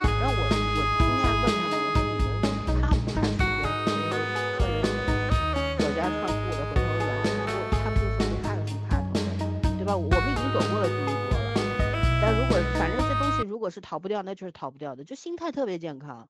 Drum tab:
HH |x--x--x--x--x--x--x--x--x--x--x--x--------|x--x--x--x--x--x--x--x--x--x--x--x--x--x--|x--x--x--x--x--x--x--x--x--x--x--x--x--x--|x--x--x--x--x--x--x--x--x--x--x--x--x--x--|
SD |------o-----------o--o--------o--o--o-o-o-|------o-----------o--o-----o--o-----------|------o--o--------o-----------o-----------|---o--o-----------o-----------o--o--------|
BD |o-----------o--o--------o--o--------o-----|o--------------o-----o--o-----------------|o-----------o--o-----------o--------o-----|o--------------o-----o--o-----------------|